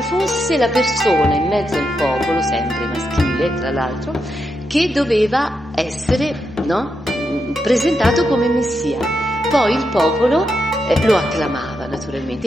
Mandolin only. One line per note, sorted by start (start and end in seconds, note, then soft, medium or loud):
0.00 0.20 A4 medium
0.20 0.27 C#5 medium
0.28 0.75 A#4 medium
0.75 0.98 A4 medium
1.00 1.73 G4 medium
1.74 1.98 F4 medium
1.99 2.21 G4 medium
2.23 2.70 G4 medium
2.70 2.94 F4 medium
2.95 3.09 E4 medium
3.11 3.18 E4 soft
3.20 5.09 F4 medium
7.07 7.55 D5 medium
7.56 7.79 C#5 medium
7.80 8.04 C#5 medium
8.05 9.02 A#4 medium
9.03 9.44 A4 medium
9.44 9.51 A#4 medium
9.51 9.99 A4 medium
10.00 10.48 A#4 medium
10.48 10.72 A4 medium
10.72 10.96 C#5 medium
10.96 11.03 D5 medium
11.02 11.10 E5 medium
11.09 12.43 D5 medium